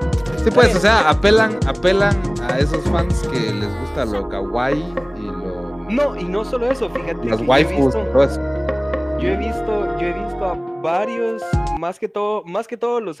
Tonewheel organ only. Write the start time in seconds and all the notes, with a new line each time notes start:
0.01 D#4 F4 B4
0.26 D#4 F4 D#5
0.62 D#4 F4 D#5
1.00 D#4 F4 B4
1.25 D#4 F4 B4
1.61 D#4 G#4 A#4
2.00 D#4 G#4 A#4
2.24 D#4 G#4 D#5
2.61 D#4 G#4 D#5
2.85 D#4 G#4 C#5
3.23 D#4 G#4 A#4
3.35 D#4 G#4 A#4
3.60 D#4 F4 G#4
7.57 D#4 F4 B4
9.55 D#4 G#4 A#4
11.53 D#4 F4 G#4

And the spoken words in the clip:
Sí, pues, o sea, apelan, apelan a esos fans que les gusta lo kawaii y lo, No, y no solo eso, fíjate las que y visto, todo eso. yo he visto, yo he visto a varios, más que todo, más que todo los